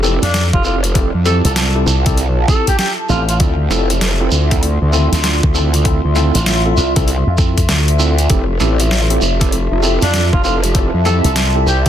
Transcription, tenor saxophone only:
0.23 D4
0.53 F4
0.65 F4
1.26 A4
1.45 A4
2.49 A4
2.68 G4
2.79 G4
3.10 F4
3.29 F4
10.02 D4
10.33 F4
10.44 F4
11.06 A4
11.25 A4
11.67 G4

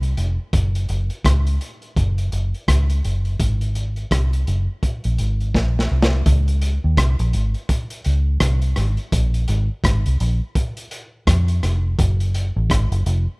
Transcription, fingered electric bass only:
Already playing: C2
0.18 F1
0.53 F#1
0.90 F#1
1.25 C#2
1.97 F#1
2.33 F#1
2.69 C#2
3.05 F#1
3.40 G#1
4.11 C2
4.48 F#1
5.05 A#1
5.19 G#1
5.55 A#1
5.91 C2
6.26 C#2
6.84 D#2
6.98 C2
7.20 A#1
7.34 G#1
8.06 C#2
8.41 C2
8.77 G#1
9.13 A#1
9.49 G#1
9.84 G#1
10.06 C2
10.21 A#1
11.27 F2
11.63 F1
11.99 F#1
12.56 A1
12.70 G#1
12.92 F#1
13.06 F1

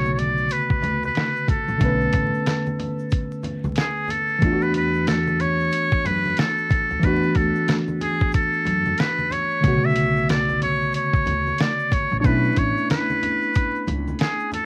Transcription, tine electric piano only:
Already playing: C#3 D3 A3 B3 F#4
1.78 D3 A3 B3
1.84 C#4 B4
4.39 E3 A3 B3
4.44 D4 F4
4.53 F#4
6.99 E3 A3 B3
7.05 D4 F#4
9.61 D3 A3 B3
9.66 C#3 F#4
12.21 A3 B3 D4
12.26 C#4 E4

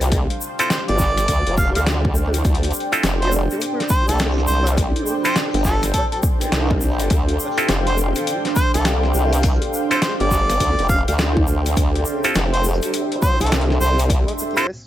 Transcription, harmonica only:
0.60 C5
0.70 C5
0.88 D5
1.58 F5
1.76 F5
3.21 C5
3.90 C5
4.08 A4
4.47 C5
5.24 C5
5.64 A4
5.93 A4
6.12 A4
7.87 C5
8.56 C5
8.74 A4
9.91 C5
10.02 C5
10.20 D5
10.89 F5
11.08 F5
12.53 C5
13.22 C5
13.41 A4
13.81 C5
14.57 C5

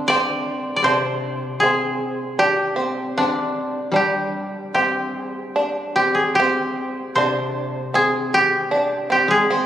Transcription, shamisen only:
0.10 C4
0.86 D4
1.63 C4
2.39 D4
2.76 C4
3.18 C4
3.94 D4
4.75 C4
5.56 D4
5.97 C4
6.40 C4
7.18 D4
7.94 C4
8.71 D4
9.10 C4
9.50 C4

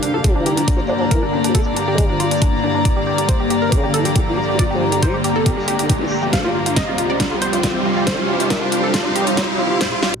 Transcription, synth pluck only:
0.03 D4
0.14 A4
0.24 D4
0.36 D4
0.46 G4
0.57 D4
0.68 D4
0.89 D4
1.01 D4
1.11 A#4
1.23 D4
1.33 D4
1.44 D4
1.55 A4
1.66 D4
1.76 D4
1.88 G4
1.98 D4
2.10 D4
2.20 F4
2.31 D4
2.42 D4
2.63 D4
2.75 D4
2.85 D5
2.97 G4
3.07 G4
3.18 G4
3.29 C5
3.40 G4
3.50 G4
3.62 A#4
3.72 G4
3.83 G4
3.94 A4
4.05 G4
4.16 G4
4.37 G4
4.49 G4
4.59 D5
4.70 G4
4.81 G4
4.92 G4
5.03 C5
5.14 G4
5.24 G4
5.36 A4
5.46 G4
5.57 G4
5.68 G4
5.79 G4
5.90 G4
6.11 G4
6.23 G4
6.33 F5
6.44 F4
6.55 F4
6.66 F4
6.77 D#5
6.88 F4
6.98 F4
7.10 D5
7.20 F4
7.31 F4
7.42 C5
7.53 F4
7.63 F4
7.85 F4
7.97 F4
8.07 C5
8.18 F4
8.29 F4
8.40 F4
8.50 A#4
8.62 F4
8.72 F4
8.83 A4
8.94 F4
9.05 F4
9.15 G4
9.27 F4
9.37 F4
9.59 F4
9.70 F4
9.81 C5
9.92 F4
10.02 F4

